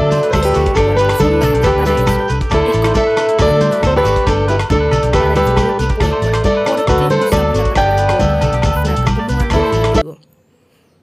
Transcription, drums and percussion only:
0.11 closed hi-hat, high conga, shekere
0.23 closed hi-hat
0.33 kick, cross-stick, closed hi-hat, muted conga, high conga, low agogo, shekere
0.54 closed hi-hat, shekere
0.66 kick, closed hi-hat
0.75 kick, cross-stick, closed hi-hat, muted conga, low agogo, shekere
0.98 closed hi-hat, muted conga, shekere
1.09 cross-stick, closed hi-hat, low agogo
1.19 kick, closed hi-hat, high conga, low conga, shekere
1.41 closed hi-hat, low conga, low agogo, shekere
1.55 closed hi-hat
1.63 kick, cross-stick, closed hi-hat, muted conga, low agogo, shekere
1.85 closed hi-hat, high conga, shekere
1.97 closed hi-hat
2.06 kick, cross-stick, closed hi-hat, muted conga, high conga, low agogo, shekere
2.28 closed hi-hat, shekere
2.41 kick, closed hi-hat
2.50 kick, cross-stick, closed hi-hat, muted conga, low agogo, shekere
2.73 closed hi-hat, muted conga, shekere
2.84 cross-stick, closed hi-hat, low agogo
2.94 kick, closed hi-hat, high conga, shekere
3.17 cross-stick, closed hi-hat, low agogo, shekere
3.28 closed hi-hat
3.39 kick, cross-stick, closed hi-hat, muted conga, low agogo, shekere
3.61 closed hi-hat, high conga, shekere
3.72 closed hi-hat
3.83 kick, cross-stick, closed hi-hat, muted conga, high conga, low agogo, shekere
4.05 closed hi-hat, shekere
4.16 kick, closed hi-hat
4.26 kick, cross-stick, closed hi-hat, muted conga, low agogo, shekere
4.48 closed hi-hat, muted conga, shekere
4.59 cross-stick, closed hi-hat, low agogo
4.70 kick, closed hi-hat, high conga, low conga, shekere
4.91 closed hi-hat, low conga, low agogo, shekere
5.03 closed hi-hat
5.13 kick, cross-stick, closed hi-hat, muted conga, low agogo, shekere
5.35 closed hi-hat, high conga, shekere
5.47 closed hi-hat
5.56 kick, cross-stick, closed hi-hat, muted conga, high conga, low agogo, shekere
5.79 closed hi-hat, shekere
5.89 kick, closed hi-hat
6.00 kick, cross-stick, closed hi-hat, muted conga, low agogo, shekere
6.22 closed hi-hat, muted conga, shekere
6.33 cross-stick, closed hi-hat, low agogo
6.44 kick, closed hi-hat, high conga, shekere
6.66 cross-stick, closed hi-hat, low agogo, shekere
6.77 closed hi-hat
6.87 kick, cross-stick, closed hi-hat, muted conga, low agogo, shekere
7.10 closed hi-hat, high conga, shekere
7.21 closed hi-hat
7.32 kick, cross-stick, closed hi-hat, muted conga, high conga, low agogo, shekere
7.54 closed hi-hat, shekere
7.65 kick, closed hi-hat
7.75 kick, cross-stick, closed hi-hat, muted conga, low agogo, shekere
7.97 closed hi-hat, muted conga, shekere
8.09 cross-stick, closed hi-hat, low agogo
8.19 kick, closed hi-hat, high conga, low conga, shekere
8.41 closed hi-hat, low conga, low agogo, shekere
8.53 closed hi-hat
8.62 kick, cross-stick, closed hi-hat, muted conga, low agogo, shekere
8.85 closed hi-hat, high conga, shekere
8.96 closed hi-hat
9.06 kick, cross-stick, closed hi-hat, muted conga, high conga, low agogo, shekere
9.29 closed hi-hat, shekere
9.40 kick, closed hi-hat
9.50 kick, cross-stick, closed hi-hat, muted conga, low agogo, shekere
9.72 closed hi-hat, muted conga, shekere
9.84 cross-stick, closed hi-hat, low agogo
9.94 kick, closed hi-hat, high conga, shekere

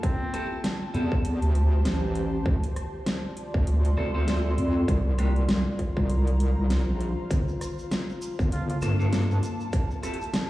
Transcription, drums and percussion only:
0.03 kick, closed hi-hat
0.34 cross-stick, closed hi-hat
0.64 snare, closed hi-hat
0.94 closed hi-hat
1.12 kick
1.25 closed hi-hat
1.42 closed hi-hat
1.55 closed hi-hat
1.85 snare, closed hi-hat
2.15 closed hi-hat
2.46 kick
2.63 closed hi-hat
2.76 cross-stick, closed hi-hat
3.06 snare, closed hi-hat
3.37 closed hi-hat
3.54 kick
3.67 closed hi-hat
3.85 closed hi-hat
3.98 cross-stick
4.28 snare, closed hi-hat
4.58 closed hi-hat
4.88 kick, cross-stick, closed hi-hat
5.19 cross-stick, closed hi-hat
5.36 closed hi-hat
5.49 snare, closed hi-hat
5.79 kick, closed hi-hat
5.97 kick
6.10 closed hi-hat
6.27 closed hi-hat
6.40 closed hi-hat
6.70 snare, closed hi-hat
7.00 closed hi-hat
7.31 kick, closed hi-hat, shaker
7.48 shaker
7.61 cross-stick, closed hi-hat, shaker
7.79 shaker
7.91 snare, closed hi-hat, shaker
8.09 shaker
8.22 closed hi-hat, shaker
8.39 kick, shaker
8.52 closed hi-hat, shaker
8.70 closed hi-hat, shaker
8.82 cross-stick, closed hi-hat, shaker
9.00 shaker
9.13 snare, closed hi-hat, shaker
9.31 shaker
9.43 closed hi-hat, shaker
9.60 shaker
9.73 kick, closed hi-hat, shaker
9.91 shaker
10.03 cross-stick, closed hi-hat, shaker
10.14 closed hi-hat
10.21 closed hi-hat, shaker
10.34 snare, closed hi-hat, shaker

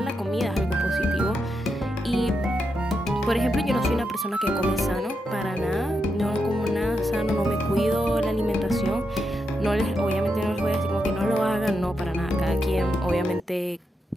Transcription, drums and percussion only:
0.09 high bongo, high conga, claves
0.25 high conga
0.41 high bongo, high conga
0.56 high bongo, high conga, low conga, claves
0.72 high bongo, high conga, low conga
0.88 high bongo, high conga
1.03 high bongo, low bongo, high conga, claves
1.19 high bongo, high conga
1.35 high bongo, high conga
1.50 high conga
1.66 high bongo, high conga, claves
1.82 high bongo
1.97 high bongo, high conga
2.13 high bongo, high conga, claves
2.28 high bongo, low bongo, high conga
2.44 high bongo, high conga
2.60 high bongo, claves
2.75 high conga
2.91 high bongo, high conga
3.07 high bongo, high conga, low conga, claves
3.23 high bongo, high conga
3.38 high bongo, high conga
3.54 high bongo, low bongo, high conga, claves
3.69 high bongo, high conga
3.85 high bongo, high conga, claves
4.47 high bongo, high conga, claves
4.63 high bongo, high conga, claves
4.78 high bongo, high conga, claves
5.10 high bongo, high conga, claves
5.26 high conga
5.41 high bongo, high conga
5.57 high conga, claves
5.73 high bongo, high conga
5.88 high conga
6.04 high bongo, low bongo, high conga, claves
6.20 high conga
6.35 high bongo, high conga
6.51 high bongo, high conga
6.67 high bongo, high conga, claves
6.82 high bongo, high conga
6.98 high bongo, high conga
7.13 high bongo, high conga, claves
7.29 high bongo, low bongo, high conga
7.45 high conga
7.60 high bongo, high conga, claves
7.76 high conga
7.92 high bongo, high conga
8.07 high conga, claves
8.23 high bongo, high conga
8.39 high conga
8.54 high bongo, low bongo, high conga, claves
8.70 high conga
8.86 high bongo, high conga
9.01 high bongo, high conga
9.17 high bongo, high conga, claves
9.33 high bongo, high conga
9.48 high bongo, high conga
9.64 high bongo, high conga, claves
9.80 high bongo, low bongo, high conga
9.96 high conga
10.11 high bongo, high conga, claves
10.27 high conga
10.42 high bongo, high conga
10.58 high conga, claves
10.74 high bongo, high conga
10.90 high conga
11.05 high bongo, low bongo, high conga, claves
11.21 high conga
11.36 high bongo, high conga
11.52 high bongo, high conga
11.67 high bongo, high conga, claves
11.83 high bongo, high conga
11.99 high bongo, high conga
12.15 high bongo, high conga, claves
12.31 high bongo, low bongo, high conga
12.47 high conga
12.62 high bongo, claves
12.78 high conga
12.94 high bongo, high conga
13.09 high conga, claves
13.25 high bongo, high conga

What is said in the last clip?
la comida es algo positivo. Y, por ejemplo, yo no soy una persona que come sano, para nada. No como nada sano, no me cuido la alimentación. No les, obviamente no les voy a decir como que no lo hagan, no, para nada. Cada quien, obviamente,